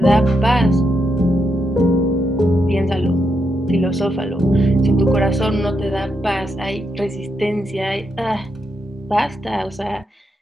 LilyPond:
<<
  \new Staff \with { instrumentName = "Grand piano" } { \time 4/4 \key c \minor \tempo 4 = 48 c''4. bes'8 aes'4. r8 | <c, g, g c' ees' g' c''>1 | }
  \new Staff \with { instrumentName = "Grand piano" } { \clef bass \time 4/4 \key c \minor c,8 <f aes c'>8 <f aes c'>8 <f aes c'>8 f,8 <f aes c'>8 <f aes c'>8 <f aes c'>8 | r1 | }
>>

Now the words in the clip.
da paz, piénsalo, filosófalo. Si en tu corazón no te da paz, hay resistencia, hay, ah, basta, o sea,